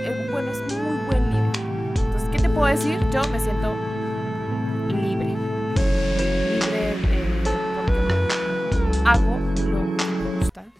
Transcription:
0.00 1.10 A2 medium
0.00 5.72 C3 medium
0.00 5.72 E3 medium
0.00 5.73 G3 medium
0.00 1.11 A3 medium
0.00 5.72 A3 medium
0.00 1.13 C4 medium
0.00 5.72 E4 medium
0.00 5.78 G4 loud
0.00 0.30 C5 loud
0.28 0.70 B4 loud
0.69 1.29 A4 loud
0.69 closed hi-hat medium
1.10 1.28 A1 medium
1.10 2.22 A2 medium
1.10 2.23 A3 medium
1.10 2.24 C4 medium
1.10 kick medium
1.14 2.24 F#5 medium
1.33 1.49 A2 loud
1.33 1.56 A4 medium
1.54 1.99 G4 medium
1.54 finger snap loud
1.54 closed hi-hat medium
1.96 2.40 E1 medium
1.96 4.92 A4 medium
1.96 kick medium
1.96 closed hi-hat medium
2.36 2.71 A1 loud
2.36 3.86 A2 medium
2.36 3.87 A3 medium
2.36 3.87 C4 medium
2.36 kick loud
2.36 closed hi-hat medium
2.41 2.46 G#4 medium
2.48 3.92 A4 medium
2.81 closed hi-hat medium
3.02 3.68 G1 medium
3.02 kick medium
3.23 finger snap loud
3.23 closed hi-hat medium
4.48 5.60 A2 medium
4.48 5.61 A3 medium
4.48 5.62 C4 medium
4.52 5.62 A4 loud
4.93 5.36 G4 medium
5.35 5.79 A4 medium
5.74 6.42 F#1 loud
5.74 10.49 C#3 medium
5.74 10.49 E3 medium
5.74 6.13 F#3 medium
5.74 10.49 F#3 medium
5.74 10.49 A3 medium
5.74 6.13 C#4 medium
5.74 10.49 E4 medium
5.74 6.14 E4 medium
5.74 6.19 C#5 loud
5.74 kick loud
5.74 closed hi-hat medium
5.74 downlifter medium
5.79 6.15 A4 medium
6.17 7.66 F#3 medium
6.17 7.67 C#4 medium
6.17 7.68 E4 medium
6.17 7.31 B4 medium
6.17 7.00 C#5 loud
6.17 closed hi-hat medium
6.21 7.69 F#4 medium
6.61 clap loud
6.61 closed hi-hat medium
6.82 6.91 A1 soft
7.04 7.53 A1 medium
7.04 kick medium
7.45 7.90 A4 loud
7.45 8.58 C#5 medium
7.45 closed hi-hat medium
7.88 8.04 B1 loud
7.88 8.74 B4 loud
7.88 kick medium
8.09 8.25 F#2 loud
8.09 cross-stick medium
8.30 clap loud
8.30 closed hi-hat medium
8.70 9.16 C#2 medium
8.70 9.08 F#3 medium
8.70 9.09 C#4 medium
8.70 9.10 E4 medium
8.70 9.57 A4 medium
8.70 kick medium
8.70 closed hi-hat soft
8.75 9.11 A4 medium
8.93 closed hi-hat medium
9.13 9.80 F#1 loud
9.13 9.51 F#3 medium
9.13 9.52 C#4 medium
9.13 9.52 E4 medium
9.13 10.26 B4 medium
9.13 kick loud
9.13 closed hi-hat medium
9.17 9.53 A4 medium
9.55 10.49 F#3 medium
9.55 10.49 C#4 medium
9.55 10.49 E4 medium
9.55 closed hi-hat medium
9.59 9.65 G#4 medium
9.66 10.49 A4 medium
9.99 10.49 A4 medium
9.99 clap loud
9.99 closed hi-hat medium
10.20 10.28 F#1 soft
10.25 10.49 C#5 medium
10.42 10.49 F#1 medium
10.42 kick medium

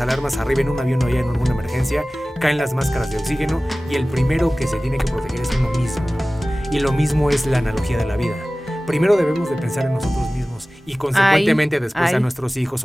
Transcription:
0.00 0.29 E1 loud
0.00 0.54 E3 medium
0.00 0.51 A4 medium
0.00 0.52 A5 medium
0.10 snare loud
0.10 clap medium
0.10 closed hi-hat medium
0.33 0.76 E1 loud
0.33 1.01 E4 medium
0.33 kick medium
0.33 closed hi-hat medium
0.55 1.00 E3 medium
0.55 0.98 B4 medium
0.55 0.98 B5 medium
0.55 closed hi-hat medium
0.78 1.01 E5 medium
1.01 1.33 C2 loud
1.01 1.45 E3 loud
1.01 1.21 C5 loud
1.01 1.21 C6 medium
1.01 kick loud
1.01 closed hi-hat medium
1.12 cross-stick medium
1.23 1.43 B4 medium
1.23 1.43 B5 medium
1.35 1.59 C2 loud
1.35 kick medium
1.45 2.35 E3 medium
1.45 1.65 A4 medium
1.45 1.66 A5 medium
1.45 closed hi-hat medium
1.57 1.79 E2 loud
1.68 1.88 B4 medium
1.68 1.89 B5 medium
1.68 open hi-hat medium
1.80 1.91 C2 loud
1.80 kick medium
1.91 2.23 C5 loud
1.91 2.23 C6 medium
2.14 2.81 E4 medium
2.25 2.78 A4 medium
2.25 2.78 A5 medium
2.36 2.80 E3 medium
2.59 2.81 E5 medium
2.81 3.46 E1 loud
2.81 9.99 E3 medium
2.81 3.25 E3 loud
2.81 4.60 B3 medium
2.81 4.60 G4 medium
2.81 3.13 G4 loud
2.81 3.13 G5 medium
2.81 kick loud
2.81 closed hi-hat medium
2.81 crash loud
3.04 closed hi-hat medium
3.11 3.25 A4 medium
3.11 closed hi-hat medium
3.15 3.25 A5 medium
3.15 closed hi-hat medium
3.26 4.15 E3 medium
3.26 3.46 G4 medium
3.26 3.47 G5 medium
3.26 closed hi-hat medium
3.49 4.14 E2 loud
3.49 4.13 A4 medium
3.49 4.13 A5 medium
3.49 kick medium
3.49 closed hi-hat medium
3.71 snare loud
3.71 clap medium
3.71 closed hi-hat medium
3.94 4.61 E4 medium
3.94 closed hi-hat medium
4.16 4.38 E1 loud
4.16 4.60 E3 medium
4.16 4.59 B4 loud
4.16 4.59 B5 medium
4.16 kick medium
4.16 closed hi-hat medium
4.39 5.26 G1 loud
4.39 4.62 E5 loud
4.39 kick loud
4.61 5.06 E3 loud
4.61 6.40 C4 medium
4.61 6.40 A4 loud
4.61 4.82 C5 loud
4.61 4.82 C6 medium
4.61 closed hi-hat medium
4.73 cross-stick loud
4.84 5.04 B4 medium
4.84 5.05 B5 medium
5.07 5.96 E3 medium
5.07 5.27 A4 loud
5.07 5.27 A5 medium
5.07 closed hi-hat loud
5.18 cross-stick medium
5.29 5.94 A1 loud
5.29 5.49 B4 medium
5.29 5.50 B5 medium
5.29 kick medium
5.29 closed hi-hat medium
5.37 closed hi-hat medium
5.44 closed hi-hat medium
5.51 5.84 C5 loud
5.51 5.84 C6 medium
5.51 snare loud
5.51 clap medium
5.51 closed hi-hat medium
5.74 6.42 E4 medium
5.74 closed hi-hat medium
5.85 6.38 A4 medium
5.85 6.39 A5 medium
5.97 6.19 A2 loud
5.97 6.41 E3 medium
5.97 kick loud
5.97 closed hi-hat soft
6.08 closed hi-hat medium
6.19 6.41 A2 loud
6.19 6.42 E5 medium
6.19 kick medium
6.19 open hi-hat medium
6.42 7.07 E1 loud
6.42 6.86 E3 medium
6.42 8.21 B3 medium
6.42 9.99 G4 medium
6.42 6.74 G4 loud
6.42 6.74 G5 medium
6.42 kick loud
6.42 closed hi-hat medium
6.65 closed hi-hat medium
6.72 6.86 A4 medium
6.72 closed hi-hat medium
6.77 6.86 A5 medium
6.77 closed hi-hat medium
6.86 7.76 E3 medium
6.86 7.07 G4 medium
6.86 7.07 G5 medium
6.86 closed hi-hat medium
7.09 7.75 E1 loud
7.09 7.73 A4 medium
7.09 7.74 A5 medium
7.09 kick medium
7.09 closed hi-hat medium
7.32 snare loud
7.32 clap medium
7.32 closed hi-hat medium
7.55 8.23 E4 medium
7.55 closed hi-hat medium
7.77 7.99 E2 loud
7.77 8.21 E3 medium
7.77 8.20 B4 medium
7.77 8.20 B5 medium
7.77 kick loud
7.77 closed hi-hat medium
8.00 8.23 C2 loud
8.00 8.22 E5 medium
8.00 kick loud
8.22 8.66 E3 medium
8.22 10.01 C4 medium
8.22 8.42 C5 loud
8.22 8.43 C6 medium
8.44 8.65 B4 medium
8.44 8.65 B5 medium
8.67 9.57 E3 medium
8.67 8.87 A4 medium
8.67 8.88 A5 medium
8.90 9.10 B4 medium
8.90 9.10 B5 medium
9.12 9.44 C5 loud
9.12 9.45 C6 medium
9.36 10.02 E4 medium
9.46 10.00 A4 medium
9.46 10.00 A5 medium
9.58 10.02 E3 medium
9.81 10.03 E5 medium
10.03 10.45 E1 loud
10.03 10.24 E3 medium
10.03 10.24 G3 medium
10.03 10.24 B3 medium
10.03 10.24 E4 medium
10.03 10.24 G5 medium
10.03 kick loud
10.03 crash medium

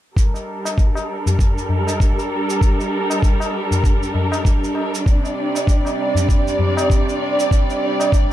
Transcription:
0.16 5.02 G3 medium
0.16 8.32 D4 medium
0.16 5.02 A4 medium
0.16 5.02 A#4 medium
0.16 kick medium
0.16 shaker medium
0.34 tabla na soft
0.34 tabla tin soft
0.34 shaker soft
0.65 tabla na medium
0.65 tabla tin soft
0.65 shaker medium
0.78 kick medium
0.78 shaker soft
0.95 tabla na medium
0.95 shaker soft
1.26 tabla ge medium
1.26 shaker medium
1.39 kick medium
1.39 shaker soft
1.58 shaker soft
1.69 tabla tin medium
1.69 tabla ge medium
1.87 tabla na medium
1.87 shaker medium
2.00 kick medium
2.00 shaker medium
2.19 shaker soft
2.50 shaker medium
2.61 kick loud
2.61 shaker medium
2.79 tabla na soft
2.79 tabla tin soft
2.79 shaker soft
3.10 tabla na medium
3.10 shaker medium
3.22 kick loud
3.22 shaker medium
3.40 tabla na medium
3.40 shaker soft
3.71 tabla ge medium
3.71 shaker medium
3.84 kick loud
3.84 shaker soft
4.03 shaker soft
4.14 tabla tin soft
4.14 tabla ge medium
4.32 tabla na medium
4.32 tabla tin soft
4.32 shaker medium
4.45 kick medium
4.45 shaker medium
4.63 tabla tin soft
4.63 shaker soft
4.75 tabla na medium
4.94 shaker medium
5.06 8.32 C3 medium
5.06 8.32 G3 medium
5.06 8.32 D5 medium
5.06 kick loud
5.06 shaker medium
5.23 tabla na soft
5.23 tabla tin soft
5.23 shaker soft
5.54 tabla na medium
5.54 tabla tin soft
5.54 shaker medium
5.67 kick loud
5.67 shaker soft
5.85 tabla na medium
5.85 shaker soft
6.15 tabla ge medium
6.15 shaker medium
6.29 kick medium
6.29 shaker soft
6.47 shaker soft
6.59 tabla tin soft
6.59 tabla ge medium
6.77 tabla na medium
6.77 shaker medium
6.90 kick medium
6.90 shaker medium
7.09 shaker soft
7.39 shaker medium
7.51 kick loud
7.51 shaker medium
7.69 tabla na soft
7.69 tabla tin soft
7.69 shaker soft
8.00 tabla na medium
8.00 shaker medium
8.12 kick loud
8.12 shaker soft

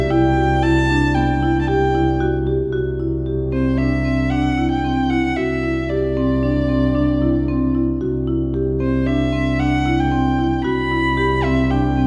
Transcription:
0.00 2.70 C2 medium
0.00 2.43 D5 medium
0.00 0.12 E5 medium
0.10 0.25 E4 medium
0.10 0.64 G5 medium
0.37 0.51 F#4 medium
0.62 0.77 E4 medium
0.62 1.16 A5 medium
0.90 1.04 D4 medium
1.14 1.30 B3 medium
1.14 1.60 G5 medium
1.43 1.57 E4 medium
1.61 1.69 A5 medium
1.67 1.83 G4 medium
1.67 2.21 G5 medium
1.95 2.09 E4 medium
2.20 2.35 F#4 medium
2.47 2.61 G4 medium
2.72 5.37 C2 medium
2.72 2.87 F#4 medium
3.00 3.14 E4 medium
3.26 3.41 G4 medium
3.52 3.67 C4 medium
3.52 3.79 C5 medium
3.77 3.93 D4 medium
3.77 4.32 E5 medium
4.05 4.20 C4 medium
4.30 4.46 D4 medium
4.30 4.70 F#5 medium
4.58 4.72 E4 medium
4.70 5.11 G5 medium
4.84 4.99 C4 medium
5.10 5.25 E4 medium
5.10 5.37 F#5 medium
5.36 8.00 C2 medium
5.36 5.52 F#4 medium
5.36 5.91 E5 medium
5.63 5.78 E4 medium
5.90 6.05 G4 medium
5.90 7.74 D5 medium
6.17 6.31 C4 medium
6.43 6.57 D4 medium
6.69 6.83 C4 medium
6.95 7.10 D4 medium
7.22 7.36 E4 medium
7.48 7.63 C4 medium
7.75 7.89 E4 medium
8.00 10.65 C2 medium
8.00 8.15 F#4 medium
8.27 8.42 E4 medium
8.54 8.68 G4 medium
8.80 8.95 C4 medium
8.80 9.08 C5 medium
9.07 9.21 D4 medium
9.07 9.61 E5 medium
9.33 9.47 C4 medium
9.59 9.74 D4 medium
9.59 10.00 F#5 medium
9.86 10.00 E4 medium
9.99 10.63 G5 medium
10.12 10.26 C4 medium
10.39 10.53 E4 medium
10.64 12.06 C2 medium
10.64 10.79 F#4 medium
10.64 11.46 B5 medium
10.91 11.06 E4 medium
11.17 11.32 G4 medium
11.44 11.59 C4 medium
11.44 11.72 E5 medium
11.70 11.85 D4 medium
11.70 12.06 G5 medium
11.97 12.06 C4 medium

